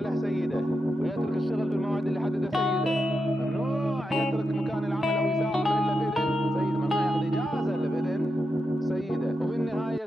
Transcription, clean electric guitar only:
X:1
M:4/4
L:1/16
Q:"Swing 16ths" 1/4=96
K:C#dor
V:1 name="Clean electric guitar"
z16 | F2 E3 z4 z C z4 z | E3 F G3 A4- A G2 z2 | z16 |]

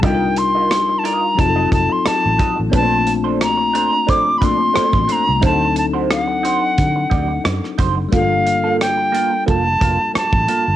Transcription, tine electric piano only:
X:1
M:4/4
L:1/8
Q:"Swing 16ths" 1/4=89
K:Dm
V:1 name="Tine electric piano"
[G,D_EFAB]4 [_G,CEF^GA]4 | [A,B,CDF]4- [A,B,CDF] [A,B,CDF]3 | [^F,CD_EA]8 | [G,A,B,DFA]8 |]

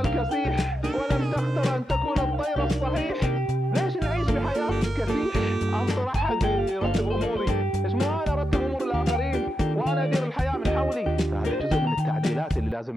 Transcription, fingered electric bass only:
X:1
M:4/4
L:1/16
Q:"Swing 16ths" 1/4=113
K:Gm
V:1 name="Fingered electric bass" clef=bass
C,,2 z C,,4 z C,2 C,4 C,, z | C,,2 z C,,4 z C,2 C,4 A,,,2 | G,,,2 z G,,,4 z G,,2 G,,4 G,,, z | G,,,2 z G,,,4 z G,,2 G,,4 D,,2 |
E,,2 z E,,4 z E,2 E,4 E,, z | E,,2 z E,,4 z E,2 E,4 E,,2 |]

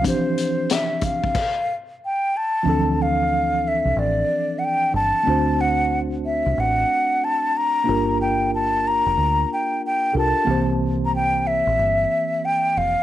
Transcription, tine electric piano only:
X:1
M:4/4
L:1/8
Q:"Swing 16ths" 1/4=92
K:Dm
V:1 name="Tine electric piano"
[E,F,CDG]4 z4 | [E,F,CDA]8 | [A,CD^Fc]8 | [B,DFGB]6- [B,DFGB] [DFGAB] |
[E,B,CGc]8 |]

